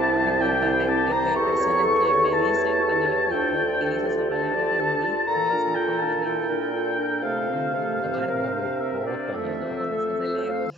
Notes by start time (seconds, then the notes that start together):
Already playing: C2 C4 E4 G4 A5
0.16 E4 C5
0.41 C4 G4 G5
0.65 E4 C5
0.88 C4 G4 A5
1.12 E4 C5 A#5
1.34 E2 E4 G4 A4 C#6
1.59 G4 C#5
1.82 E4 A4
2.07 G4 C#5
2.30 E4 A4 A5
2.57 G4 C#5
2.81 E4 G4 A4
3.06 G4 C#5
3.30 D2 D4 F4 A4 G5
3.57 F4 D5
3.81 D4 G4 A4
4.06 F4 D5
4.31 D4 A4 A5
4.54 F4 D5
4.80 D4 A4
5.03 F4 D5
5.27 A#2 F4 A4 A#5
5.50 D4 A#4
5.75 F4 A4 G5
5.99 D4 A#4 A5
6.24 E4 F4 A4 G5
6.49 D4 A#4
6.73 D4 F4 A4
6.99 D4 A#4
7.23 C3 A3 F4 A4 F5
7.50 C4 C5
7.73 A3 G4 A4
8.00 C4 C5
8.26 C4 A#4
8.53 D4 C5
8.80 C4 A#4 E5
9.06 D4 C5 D5
9.34 F2 A3 A4 E5
9.62 C4 C5
9.90 A3 A4
10.19 C4 C5
10.39 G5
10.47 A3 F5